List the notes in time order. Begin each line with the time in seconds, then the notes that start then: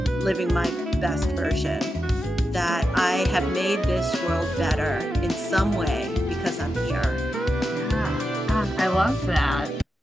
0.05 B1 A3 C#4 D4 F#4 B4, kick, closed hi-hat
0.20 muted clean electric guitar stroke, closed hi-hat
0.35 B3, closed hi-hat
0.47 B1 D4 G#4, kick, closed hi-hat
0.63 A3 C#4 D4 F#4, snare
0.78 E4, closed hi-hat
0.86 E4
0.92 D2 A3 C#4 D4 F#4, muted clean electric guitar stroke, kick, closed hi-hat
1.06 D4, closed hi-hat
1.21 E2 G#3 C#4 D4 F#4, kick, closed hi-hat
1.37 closed hi-hat
1.45 E4
1.51 D2 G#3 C#4 D4 E4 F#4, kick, closed hi-hat
1.64 E4, closed hi-hat
1.81 E4, snare
1.95 E2 E4, closed hi-hat
2.03 F#4
2.09 G1, muted clean electric guitar stroke, kick, open hi-hat
2.23 G#1 B3 G#4, closed hi-hat
2.38 A1 A3 B3 C#4 E4 G4 G#4 B4, kick, closed hi-hat
2.45 G#4
2.53 muted clean electric guitar stroke, closed hi-hat
2.67 G#3 A3 C#4 E4 C#5, closed hi-hat
2.81 A1 B3 D4 A4 D5, kick, closed hi-hat
2.96 B3 C#4 E4 G#4 A4 B4 E5, snare
3.10 C#4 D4 A4 D5, closed hi-hat
3.19 B4
3.25 C#2 B3 C4 E4 G#4, kick, closed hi-hat
3.32 C#4
3.39 G#3 C#4 E4 A4 C#5, closed hi-hat
3.54 D4 A4 C#5 D5, closed hi-hat
3.69 closed hi-hat
3.77 D#5
3.84 B1 D4, kick, closed hi-hat
3.97 E5, closed hi-hat
4.12 C#4 E4 B4 C#5 E5, snare
4.27 E2 D4, closed hi-hat
4.42 F1, muted clean electric guitar stroke, open hi-hat
4.53 F#1 C#4 B4, closed hi-hat
4.71 G1 B2 F3 B3 E4 F4 G4 A4, kick, closed hi-hat
4.86 muted clean electric guitar stroke, closed hi-hat
4.92 G4
5.00 B3, closed hi-hat
5.11 G1 D4 F4, kick, closed hi-hat
5.29 B3 E4 F4 A4, snare
5.44 E4, closed hi-hat
5.50 E4
5.58 A1 B3 E4 F4 A4, muted clean electric guitar stroke, kick, closed hi-hat
5.70 E4 F4, closed hi-hat
5.87 G4, kick, closed hi-hat
6.02 snare, closed hi-hat
6.08 A4
6.16 F1 B3 E4 F4 A4, kick, closed hi-hat
6.28 G4, snare, closed hi-hat
6.46 snare
6.60 E1 F4, closed hi-hat
6.74 A#1 B4, muted clean electric guitar stroke, open hi-hat
6.89 B1 D4 D5, closed hi-hat
7.03 C2 D3 B3 D4 E4 G4 C5, kick, closed hi-hat
7.18 muted clean electric guitar stroke, closed hi-hat
7.32 G3 A3 C4 E4 B4 C5, closed hi-hat
7.46 C2 B3 D4 G4 D5, kick, closed hi-hat
7.61 B3 D4 E4 G4 E5, snare
7.75 B3 D4 G4 D5, closed hi-hat
7.90 D2 B2 D4 E4 G4 C5, muted clean electric guitar stroke, kick, closed hi-hat
8.04 G3 C4 D4 E4 C5, closed hi-hat
8.19 B3 D4 G4 D5, closed hi-hat
8.35 A4, closed hi-hat
8.49 C2 E4 B4, kick, closed hi-hat
8.63 G4, snare, closed hi-hat
8.78 B3 E4 G4 D5 E5, snare
8.93 E2 E4, closed hi-hat
9.07 A1, muted clean electric guitar stroke, open hi-hat
9.21 A#1 D4, closed hi-hat
9.35 B1 D#3 A3 D4 D#4 G4, kick, closed hi-hat
9.52 muted clean electric guitar stroke, closed hi-hat
9.65 B3, closed hi-hat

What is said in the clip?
living my best version that i have made this world better in some way because i'm here Yeah, ah, I love that.